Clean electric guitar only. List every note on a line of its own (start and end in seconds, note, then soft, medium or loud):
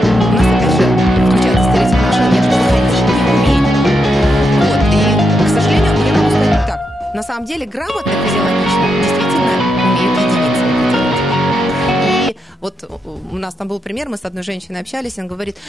0.00 0.20 A4 medium
0.20 0.40 G#4 medium
0.41 1.51 F#4 medium
1.57 1.75 F#5 medium
1.77 2.12 F5 loud
2.13 2.51 F#5 loud
2.52 2.70 F#5 medium
2.70 3.09 D#5 medium
3.09 3.46 B4 medium
3.46 3.85 C#5 medium
3.85 4.05 A#4 medium
4.05 4.64 G#4 medium
4.61 4.82 F5 medium
4.82 5.19 D#5 loud
5.19 5.56 F5 medium
5.57 5.68 F5 medium
5.68 5.78 F#5 medium
5.78 5.97 F5 loud
5.97 6.14 D#5 medium
6.14 6.51 F#5 medium
6.52 7.63 F5 medium
7.90 8.26 C#5 medium
8.27 8.66 C#5 medium
8.66 8.84 A#4 medium
8.83 9.22 G#4 medium
9.21 9.60 A#4 medium
9.60 9.77 B4 medium
9.79 10.17 B4 loud
10.18 10.36 D#5 loud
10.37 10.89 D#5 loud
10.94 11.11 A#4 medium
11.12 11.31 A#4 medium
11.32 11.90 A#4 medium
11.89 12.06 F#4 loud
12.08 12.28 F#4 loud